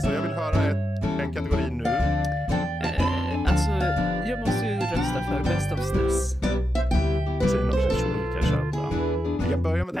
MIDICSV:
0, 0, Header, 1, 6, 480
1, 0, Start_track
1, 0, Key_signature, 0, "minor"
1, 0, Tempo, 492207
1, 39, Time_signature, 4, 2, 24, 8
1, 9596, End_track
2, 0, Start_track
2, 0, Title_t, "Steel-string acoustic guitar"
2, 0, Program_c, 0, 25
2, 35, Note_on_c, 0, 76, 88
2, 954, Note_off_c, 0, 76, 0
2, 1805, Note_on_c, 0, 77, 96
2, 2400, Note_off_c, 0, 77, 0
2, 2455, Note_on_c, 0, 79, 88
2, 2765, Note_off_c, 0, 79, 0
2, 2769, Note_on_c, 0, 81, 97
2, 2818, Note_off_c, 0, 81, 0
2, 2923, Note_on_c, 0, 84, 97
2, 3284, Note_off_c, 0, 84, 0
2, 3284, Note_on_c, 0, 83, 97
2, 3390, Note_off_c, 0, 83, 0
2, 3394, Note_on_c, 0, 81, 96
2, 3710, Note_on_c, 0, 77, 96
2, 3716, Note_off_c, 0, 81, 0
2, 4359, Note_off_c, 0, 77, 0
2, 4363, Note_on_c, 0, 79, 91
2, 4649, Note_off_c, 0, 79, 0
2, 4687, Note_on_c, 0, 81, 101
2, 4837, Note_off_c, 0, 81, 0
2, 4841, Note_on_c, 0, 83, 96
2, 5321, Note_off_c, 0, 83, 0
2, 5325, Note_on_c, 0, 79, 83
2, 5629, Note_on_c, 0, 72, 67
2, 5642, Note_off_c, 0, 79, 0
2, 6074, Note_off_c, 0, 72, 0
2, 6275, Note_on_c, 0, 74, 100
2, 6360, Note_off_c, 0, 74, 0
2, 6584, Note_on_c, 0, 76, 103
2, 6633, Note_off_c, 0, 76, 0
2, 6738, Note_on_c, 0, 79, 105
2, 7192, Note_off_c, 0, 79, 0
2, 7220, Note_on_c, 0, 71, 84
2, 7533, Note_off_c, 0, 71, 0
2, 7537, Note_on_c, 0, 72, 85
2, 7704, Note_on_c, 0, 69, 103
2, 7713, Note_off_c, 0, 72, 0
2, 8467, Note_off_c, 0, 69, 0
2, 8515, Note_on_c, 0, 68, 83
2, 9121, Note_off_c, 0, 68, 0
2, 9596, End_track
3, 0, Start_track
3, 0, Title_t, "Recorder"
3, 0, Program_c, 1, 74
3, 23, Note_on_c, 1, 73, 76
3, 948, Note_off_c, 1, 73, 0
3, 1792, Note_on_c, 1, 74, 83
3, 2393, Note_off_c, 1, 74, 0
3, 2439, Note_on_c, 1, 74, 82
3, 2727, Note_off_c, 1, 74, 0
3, 2734, Note_on_c, 1, 77, 72
3, 2793, Note_off_c, 1, 77, 0
3, 2895, Note_on_c, 1, 81, 96
3, 3227, Note_off_c, 1, 81, 0
3, 3227, Note_on_c, 1, 80, 96
3, 3348, Note_off_c, 1, 80, 0
3, 3384, Note_on_c, 1, 77, 79
3, 3679, Note_off_c, 1, 77, 0
3, 3700, Note_on_c, 1, 74, 88
3, 4308, Note_off_c, 1, 74, 0
3, 4338, Note_on_c, 1, 74, 87
3, 4636, Note_off_c, 1, 74, 0
3, 4647, Note_on_c, 1, 77, 75
3, 4808, Note_off_c, 1, 77, 0
3, 4827, Note_on_c, 1, 79, 89
3, 5274, Note_off_c, 1, 79, 0
3, 5309, Note_on_c, 1, 74, 72
3, 5603, Note_off_c, 1, 74, 0
3, 5614, Note_on_c, 1, 67, 62
3, 6066, Note_off_c, 1, 67, 0
3, 6274, Note_on_c, 1, 71, 76
3, 6345, Note_off_c, 1, 71, 0
3, 6600, Note_on_c, 1, 72, 85
3, 6658, Note_off_c, 1, 72, 0
3, 6751, Note_on_c, 1, 76, 92
3, 7199, Note_off_c, 1, 76, 0
3, 7241, Note_on_c, 1, 67, 75
3, 7531, Note_off_c, 1, 67, 0
3, 7558, Note_on_c, 1, 69, 74
3, 7707, Note_off_c, 1, 69, 0
3, 7733, Note_on_c, 1, 65, 88
3, 8482, Note_off_c, 1, 65, 0
3, 8518, Note_on_c, 1, 64, 72
3, 9123, Note_off_c, 1, 64, 0
3, 9596, End_track
4, 0, Start_track
4, 0, Title_t, "Steel-string acoustic guitar"
4, 0, Program_c, 2, 25
4, 7731, Note_on_c, 2, 71, 78
4, 7941, Note_off_c, 2, 71, 0
4, 8219, Note_on_c, 2, 71, 103
4, 8323, Note_off_c, 2, 71, 0
4, 8701, Note_on_c, 2, 71, 80
4, 8908, Note_off_c, 2, 71, 0
4, 9194, Note_on_c, 2, 71, 86
4, 9292, Note_off_c, 2, 71, 0
4, 9596, End_track
5, 0, Start_track
5, 0, Title_t, "Steel-string acoustic guitar"
5, 0, Program_c, 3, 25
5, 47, Note_on_c, 3, 52, 61
5, 49, Note_on_c, 3, 61, 72
5, 52, Note_on_c, 3, 55, 73
5, 52, Note_on_c, 3, 69, 72
5, 53, Note_on_c, 3, 64, 67
5, 260, Note_off_c, 3, 52, 0
5, 261, Note_off_c, 3, 61, 0
5, 262, Note_off_c, 3, 55, 0
5, 263, Note_off_c, 3, 64, 0
5, 263, Note_off_c, 3, 69, 0
5, 533, Note_on_c, 3, 52, 83
5, 534, Note_on_c, 3, 55, 96
5, 536, Note_on_c, 3, 61, 88
5, 537, Note_on_c, 3, 69, 93
5, 539, Note_on_c, 3, 64, 92
5, 640, Note_off_c, 3, 52, 0
5, 641, Note_off_c, 3, 55, 0
5, 641, Note_off_c, 3, 61, 0
5, 642, Note_off_c, 3, 69, 0
5, 643, Note_off_c, 3, 64, 0
5, 1006, Note_on_c, 3, 52, 69
5, 1006, Note_on_c, 3, 61, 74
5, 1009, Note_on_c, 3, 55, 72
5, 1011, Note_on_c, 3, 69, 82
5, 1012, Note_on_c, 3, 64, 80
5, 1217, Note_off_c, 3, 52, 0
5, 1217, Note_off_c, 3, 61, 0
5, 1219, Note_off_c, 3, 55, 0
5, 1220, Note_off_c, 3, 64, 0
5, 1220, Note_off_c, 3, 69, 0
5, 1320, Note_on_c, 3, 69, 55
5, 1328, Note_on_c, 3, 64, 53
5, 1339, Note_on_c, 3, 61, 47
5, 1472, Note_off_c, 3, 69, 0
5, 1476, Note_off_c, 3, 64, 0
5, 1477, Note_off_c, 3, 61, 0
5, 1480, Note_on_c, 3, 52, 79
5, 1482, Note_on_c, 3, 55, 78
5, 1487, Note_on_c, 3, 69, 87
5, 1489, Note_on_c, 3, 61, 86
5, 1489, Note_on_c, 3, 64, 94
5, 1592, Note_off_c, 3, 52, 0
5, 1593, Note_off_c, 3, 55, 0
5, 1595, Note_off_c, 3, 69, 0
5, 1596, Note_off_c, 3, 61, 0
5, 1596, Note_off_c, 3, 64, 0
5, 1969, Note_on_c, 3, 50, 66
5, 1975, Note_on_c, 3, 62, 70
5, 1975, Note_on_c, 3, 69, 75
5, 1976, Note_on_c, 3, 53, 65
5, 1976, Note_on_c, 3, 60, 70
5, 2177, Note_off_c, 3, 50, 0
5, 2180, Note_off_c, 3, 62, 0
5, 2181, Note_off_c, 3, 53, 0
5, 2181, Note_off_c, 3, 60, 0
5, 2181, Note_off_c, 3, 69, 0
5, 2443, Note_on_c, 3, 50, 86
5, 2446, Note_on_c, 3, 62, 90
5, 2448, Note_on_c, 3, 53, 93
5, 2448, Note_on_c, 3, 69, 97
5, 2450, Note_on_c, 3, 60, 90
5, 2552, Note_off_c, 3, 50, 0
5, 2553, Note_off_c, 3, 62, 0
5, 2554, Note_off_c, 3, 53, 0
5, 2554, Note_off_c, 3, 69, 0
5, 2555, Note_off_c, 3, 60, 0
5, 2915, Note_on_c, 3, 50, 66
5, 2920, Note_on_c, 3, 53, 72
5, 2922, Note_on_c, 3, 60, 81
5, 2922, Note_on_c, 3, 62, 82
5, 2928, Note_on_c, 3, 69, 78
5, 3130, Note_off_c, 3, 50, 0
5, 3132, Note_off_c, 3, 53, 0
5, 3133, Note_off_c, 3, 60, 0
5, 3133, Note_off_c, 3, 62, 0
5, 3136, Note_off_c, 3, 69, 0
5, 3225, Note_on_c, 3, 69, 63
5, 3237, Note_on_c, 3, 62, 57
5, 3238, Note_on_c, 3, 60, 49
5, 3382, Note_off_c, 3, 60, 0
5, 3383, Note_off_c, 3, 69, 0
5, 3386, Note_off_c, 3, 62, 0
5, 3390, Note_on_c, 3, 50, 76
5, 3394, Note_on_c, 3, 60, 83
5, 3396, Note_on_c, 3, 53, 81
5, 3397, Note_on_c, 3, 62, 88
5, 3399, Note_on_c, 3, 69, 102
5, 3505, Note_off_c, 3, 50, 0
5, 3507, Note_off_c, 3, 53, 0
5, 3507, Note_off_c, 3, 60, 0
5, 3508, Note_off_c, 3, 62, 0
5, 3509, Note_off_c, 3, 69, 0
5, 3873, Note_on_c, 3, 50, 66
5, 3873, Note_on_c, 3, 53, 77
5, 3878, Note_on_c, 3, 67, 65
5, 3880, Note_on_c, 3, 59, 64
5, 3880, Note_on_c, 3, 62, 77
5, 4088, Note_off_c, 3, 50, 0
5, 4088, Note_off_c, 3, 53, 0
5, 4091, Note_off_c, 3, 67, 0
5, 4092, Note_off_c, 3, 59, 0
5, 4092, Note_off_c, 3, 62, 0
5, 4352, Note_on_c, 3, 50, 87
5, 4353, Note_on_c, 3, 53, 87
5, 4354, Note_on_c, 3, 59, 91
5, 4355, Note_on_c, 3, 62, 88
5, 4360, Note_on_c, 3, 67, 99
5, 4465, Note_off_c, 3, 50, 0
5, 4466, Note_off_c, 3, 53, 0
5, 4467, Note_off_c, 3, 59, 0
5, 4467, Note_off_c, 3, 62, 0
5, 4470, Note_off_c, 3, 67, 0
5, 4820, Note_on_c, 3, 50, 76
5, 4825, Note_on_c, 3, 53, 73
5, 4826, Note_on_c, 3, 59, 80
5, 4827, Note_on_c, 3, 62, 82
5, 4831, Note_on_c, 3, 67, 77
5, 5042, Note_off_c, 3, 50, 0
5, 5045, Note_off_c, 3, 53, 0
5, 5045, Note_off_c, 3, 59, 0
5, 5046, Note_off_c, 3, 62, 0
5, 5048, Note_off_c, 3, 67, 0
5, 5140, Note_on_c, 3, 67, 59
5, 5145, Note_on_c, 3, 62, 47
5, 5158, Note_on_c, 3, 59, 50
5, 5300, Note_off_c, 3, 67, 0
5, 5303, Note_off_c, 3, 62, 0
5, 5307, Note_off_c, 3, 59, 0
5, 5312, Note_on_c, 3, 50, 80
5, 5316, Note_on_c, 3, 53, 87
5, 5319, Note_on_c, 3, 59, 87
5, 5321, Note_on_c, 3, 62, 89
5, 5328, Note_on_c, 3, 67, 89
5, 5426, Note_off_c, 3, 50, 0
5, 5428, Note_off_c, 3, 53, 0
5, 5429, Note_off_c, 3, 59, 0
5, 5430, Note_off_c, 3, 62, 0
5, 5434, Note_off_c, 3, 67, 0
5, 5790, Note_on_c, 3, 48, 65
5, 5790, Note_on_c, 3, 55, 64
5, 5793, Note_on_c, 3, 59, 76
5, 5796, Note_on_c, 3, 64, 80
5, 5798, Note_on_c, 3, 67, 68
5, 6008, Note_off_c, 3, 48, 0
5, 6008, Note_off_c, 3, 55, 0
5, 6009, Note_off_c, 3, 59, 0
5, 6011, Note_off_c, 3, 64, 0
5, 6012, Note_off_c, 3, 67, 0
5, 6264, Note_on_c, 3, 48, 104
5, 6269, Note_on_c, 3, 55, 98
5, 6271, Note_on_c, 3, 59, 89
5, 6274, Note_on_c, 3, 64, 91
5, 6278, Note_on_c, 3, 67, 102
5, 6383, Note_off_c, 3, 48, 0
5, 6385, Note_off_c, 3, 55, 0
5, 6387, Note_off_c, 3, 59, 0
5, 6388, Note_off_c, 3, 64, 0
5, 6390, Note_off_c, 3, 67, 0
5, 6762, Note_on_c, 3, 48, 73
5, 6768, Note_on_c, 3, 55, 79
5, 6769, Note_on_c, 3, 59, 81
5, 6773, Note_on_c, 3, 64, 77
5, 6776, Note_on_c, 3, 67, 80
5, 6975, Note_off_c, 3, 48, 0
5, 6979, Note_off_c, 3, 55, 0
5, 6979, Note_off_c, 3, 59, 0
5, 6981, Note_off_c, 3, 64, 0
5, 6983, Note_off_c, 3, 67, 0
5, 7082, Note_on_c, 3, 67, 55
5, 7087, Note_on_c, 3, 64, 49
5, 7098, Note_on_c, 3, 59, 43
5, 7231, Note_off_c, 3, 59, 0
5, 7234, Note_off_c, 3, 67, 0
5, 7236, Note_off_c, 3, 64, 0
5, 7241, Note_on_c, 3, 55, 93
5, 7243, Note_on_c, 3, 48, 87
5, 7243, Note_on_c, 3, 59, 89
5, 7247, Note_on_c, 3, 64, 88
5, 7249, Note_on_c, 3, 67, 87
5, 7353, Note_off_c, 3, 55, 0
5, 7353, Note_off_c, 3, 59, 0
5, 7354, Note_off_c, 3, 48, 0
5, 7356, Note_off_c, 3, 64, 0
5, 7357, Note_off_c, 3, 67, 0
5, 7728, Note_on_c, 3, 53, 68
5, 7730, Note_on_c, 3, 47, 69
5, 7733, Note_on_c, 3, 62, 71
5, 7734, Note_on_c, 3, 57, 70
5, 7740, Note_on_c, 3, 69, 75
5, 7940, Note_off_c, 3, 47, 0
5, 7940, Note_off_c, 3, 53, 0
5, 7942, Note_off_c, 3, 62, 0
5, 7943, Note_off_c, 3, 57, 0
5, 7946, Note_off_c, 3, 69, 0
5, 8214, Note_on_c, 3, 47, 88
5, 8214, Note_on_c, 3, 53, 83
5, 8217, Note_on_c, 3, 57, 97
5, 8218, Note_on_c, 3, 62, 110
5, 8224, Note_on_c, 3, 69, 106
5, 8320, Note_off_c, 3, 47, 0
5, 8320, Note_off_c, 3, 53, 0
5, 8322, Note_off_c, 3, 57, 0
5, 8323, Note_off_c, 3, 62, 0
5, 8325, Note_off_c, 3, 69, 0
5, 8688, Note_on_c, 3, 52, 76
5, 8690, Note_on_c, 3, 59, 82
5, 8696, Note_on_c, 3, 68, 86
5, 8699, Note_on_c, 3, 62, 79
5, 8901, Note_off_c, 3, 52, 0
5, 8902, Note_off_c, 3, 59, 0
5, 8905, Note_off_c, 3, 68, 0
5, 8907, Note_off_c, 3, 62, 0
5, 9016, Note_on_c, 3, 68, 49
5, 9021, Note_on_c, 3, 62, 49
5, 9028, Note_on_c, 3, 59, 41
5, 9158, Note_off_c, 3, 59, 0
5, 9163, Note_off_c, 3, 68, 0
5, 9165, Note_on_c, 3, 52, 76
5, 9166, Note_off_c, 3, 62, 0
5, 9170, Note_on_c, 3, 59, 88
5, 9176, Note_on_c, 3, 62, 88
5, 9176, Note_on_c, 3, 68, 84
5, 9277, Note_off_c, 3, 52, 0
5, 9280, Note_off_c, 3, 59, 0
5, 9283, Note_off_c, 3, 62, 0
5, 9283, Note_off_c, 3, 68, 0
5, 9596, End_track
6, 0, Start_track
6, 0, Title_t, "Upright bass"
6, 0, Program_c, 4, 32
6, 32, Note_on_c, 4, 45, 88
6, 499, Note_off_c, 4, 45, 0
6, 511, Note_on_c, 4, 43, 80
6, 977, Note_off_c, 4, 43, 0
6, 995, Note_on_c, 4, 40, 85
6, 1459, Note_off_c, 4, 40, 0
6, 1470, Note_on_c, 4, 39, 86
6, 1936, Note_off_c, 4, 39, 0
6, 1940, Note_on_c, 4, 38, 80
6, 2410, Note_off_c, 4, 38, 0
6, 2417, Note_on_c, 4, 40, 89
6, 2888, Note_off_c, 4, 40, 0
6, 2899, Note_on_c, 4, 41, 85
6, 3369, Note_off_c, 4, 41, 0
6, 3379, Note_on_c, 4, 38, 93
6, 3849, Note_off_c, 4, 38, 0
6, 3861, Note_on_c, 4, 31, 76
6, 4330, Note_off_c, 4, 31, 0
6, 4341, Note_on_c, 4, 33, 89
6, 4810, Note_off_c, 4, 33, 0
6, 4814, Note_on_c, 4, 35, 86
6, 5287, Note_off_c, 4, 35, 0
6, 5299, Note_on_c, 4, 31, 94
6, 5770, Note_off_c, 4, 31, 0
6, 5781, Note_on_c, 4, 36, 78
6, 6252, Note_off_c, 4, 36, 0
6, 6261, Note_on_c, 4, 35, 91
6, 6732, Note_off_c, 4, 35, 0
6, 6753, Note_on_c, 4, 38, 87
6, 7219, Note_off_c, 4, 38, 0
6, 7235, Note_on_c, 4, 36, 108
6, 7701, Note_off_c, 4, 36, 0
6, 7720, Note_on_c, 4, 35, 84
6, 8184, Note_off_c, 4, 35, 0
6, 8204, Note_on_c, 4, 38, 89
6, 8667, Note_off_c, 4, 38, 0
6, 8685, Note_on_c, 4, 40, 83
6, 9148, Note_off_c, 4, 40, 0
6, 9157, Note_on_c, 4, 41, 94
6, 9596, Note_off_c, 4, 41, 0
6, 9596, End_track
0, 0, End_of_file